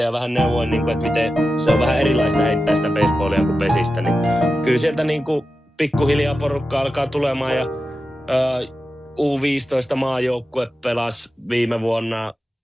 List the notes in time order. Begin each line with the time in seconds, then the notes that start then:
0.37 D#2 G5
0.71 D#3 A#3 D#4
1.03 D#3 A#3 D#4 F5
1.36 D#3 A#3 D#4 D#5
1.68 D#2 C5
1.85 D5
2.02 D#3 G#3 D#4
2.18 D#5
2.34 D#3 G#3 D#4 F5
2.67 D#3 G#3 D#4 D#5
3.01 D#2 A#5
3.36 D#3 G3 D#4
3.69 A#2 G#5
4.05 F3 A#3 D4 G5
4.24 F5
4.41 D#3 A#3 D#4 D#5
5.94 D#2 A#2
7.48 G4 A#4
7.52 D#5